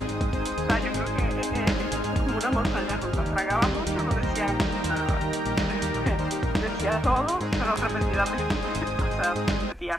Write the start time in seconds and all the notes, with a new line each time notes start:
Already playing: G#3 C4 D#4 G#4 C5 G#5 D#6
0.09 G#1, closed hi-hat
0.21 G#2, kick, closed hi-hat
0.33 G#1 G#3 C4 D#4 C5, kick, closed hi-hat
0.46 closed hi-hat
0.57 D#2 G#3 C4 D#4 G#4, closed hi-hat
0.70 G#1, kick, snare, closed hi-hat
0.82 G#3 C4 D#4 C5, closed hi-hat
0.94 G#1, closed hi-hat
1.06 G#1, closed hi-hat
1.18 G#1 G#3 C4 D#4 G#4 F6, kick, closed hi-hat
1.31 G#1, closed hi-hat
1.43 closed hi-hat
1.55 G#2 G#3 C4 D#4 G#4, closed hi-hat
1.67 G#1, kick, snare, closed hi-hat
1.80 closed hi-hat
1.92 G#1 G#3 C4 D#4 G#4, closed hi-hat
2.04 G#2, closed hi-hat
2.16 G#1, kick, closed hi-hat
2.28 G#1 G#3 C4 D#4 C5, closed hi-hat
2.41 closed hi-hat
2.53 G#2 G#3 C4 D#4 G#4, kick, closed hi-hat
2.65 G#1, kick, snare, closed hi-hat
2.77 G#3 C4 D#4 C5, closed hi-hat
2.89 G#1, closed hi-hat
3.01 G#1, closed hi-hat
3.13 D#2 D#3 G3 A#3 D#4 G4 A#4 G5 A#5, kick, closed hi-hat
3.26 D#2, closed hi-hat
3.38 closed hi-hat
3.50 A#1 G3 A#3 D#4 G4, closed hi-hat
3.62 D#2, kick, snare, closed hi-hat
3.75 closed hi-hat
3.86 D#2 G3 A#3 D#4 G4, closed hi-hat
3.99 D#2, closed hi-hat
4.11 A#1, kick, closed hi-hat
4.23 D#2 G3 A#3 D#4 C5, kick, closed hi-hat
4.36 closed hi-hat
4.48 A#1 G3 A#3 D#4 G4, closed hi-hat
4.60 D#2, kick, snare, closed hi-hat
4.72 G3 A#3 D#4 C5, closed hi-hat
4.84 D#2, closed hi-hat
4.96 D#2, closed hi-hat
5.09 D#2 G3 A#3 D#4 G4, kick, closed hi-hat
5.21 D#2, closed hi-hat
5.33 closed hi-hat
5.45 A#1 G3 A#3 D#4 G4, closed hi-hat
5.57 D#2, kick, snare, closed hi-hat
5.70 closed hi-hat
5.82 D#2 G3 A#3 D#4 G4, closed hi-hat
5.94 A#1, closed hi-hat
6.06 D#2, kick, closed hi-hat
6.18 D#2 G3 A#3 D#4 C5, closed hi-hat
6.31 G3 A#3 D#4 G4, closed hi-hat
6.43 A#1 G3 A#3 D#4 A#4, kick, closed hi-hat
6.55 D#2, kick, snare, closed hi-hat
6.67 G3 A#3 D#4 A#4, closed hi-hat
6.80 D#2, closed hi-hat
6.92 D#2, closed hi-hat
7.04 G#1 G#3 C4 D#4 G#4 C5 G#5 D#6, kick, closed hi-hat
7.16 G#1, closed hi-hat
7.28 closed hi-hat
7.41 G#2 G#3 C4 D#4 G#4, closed hi-hat
7.53 G#1, kick, snare, closed hi-hat
7.65 closed hi-hat
7.77 G#1 G#3 C4 D#4 G#4, closed hi-hat
7.89 G#1, closed hi-hat
8.01 G#2, kick, closed hi-hat
8.14 G#1 G#3 C4 D#4 C5, kick, closed hi-hat
8.26 closed hi-hat
8.38 D#2 G#3 C4 D#4 G#4, closed hi-hat
8.50 G#1, kick, snare, closed hi-hat
8.63 G#3 C4 D#4 C5, closed hi-hat
8.75 G#1, closed hi-hat
8.87 closed hi-hat
8.99 G#1 G#3 C4 D#4 G#4 G5, kick, closed hi-hat
9.11 G#1, closed hi-hat
9.24 closed hi-hat
9.35 G#2 G#3 C4 D#4 G#4, closed hi-hat
9.48 G#1, kick, snare, closed hi-hat
9.60 closed hi-hat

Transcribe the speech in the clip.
O sea, yo creo que he, he hecho como una montaña rusa. Tragaba mucho, no decía nada. Después decía todo, pero repetidamente. O sea, repetía,